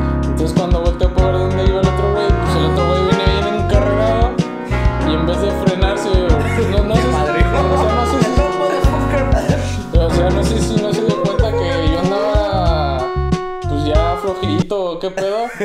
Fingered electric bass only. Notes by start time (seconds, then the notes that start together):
Already playing: C#2
1.19 F#1
1.83 C#2
2.30 A#1
2.47 D#2
3.10 muted fingered electric bass stroke
3.27 D#2
3.59 F#1
3.74 G#1
4.70 B1
5.02 C#2
6.30 F#1
6.93 C#2
7.41 A#1
7.57 D#2
8.85 G#1
9.49 F#1
9.95 A#1
10.13 C#2
11.39 F#1
12.35 muted fingered electric bass stroke
12.53 A#1
12.68 D#2
13.00 muted fingered electric bass stroke
13.16 C#2
13.64 F#1
13.95 G#1
14.28 muted fingered electric bass stroke
14.43 G#2